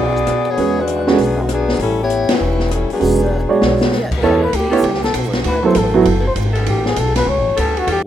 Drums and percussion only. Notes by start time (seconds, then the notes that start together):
0.27 cross-stick, closed hi-hat
0.58 open hi-hat
0.87 closed hi-hat
1.07 snare
1.18 open hi-hat
1.49 cross-stick, closed hi-hat
1.69 snare
1.79 open hi-hat
2.10 closed hi-hat
2.29 snare, ride
2.59 snare
2.71 cross-stick, closed hi-hat
2.90 open hi-hat
3.01 open hi-hat
3.62 snare
3.81 snare
3.92 snare
4.11 kick, crash
4.53 hi-hat pedal, ride
4.73 ride
4.84 ride
4.94 snare
5.04 snare
5.14 hi-hat pedal, ride
5.33 snare, ride
5.44 ride
5.75 hi-hat pedal, ride
6.05 ride
6.36 hi-hat pedal, ride
6.55 ride
6.66 ride
6.86 snare
6.96 hi-hat pedal, ride
7.16 snare, ride
7.57 hi-hat pedal, ride
7.77 ride
7.87 ride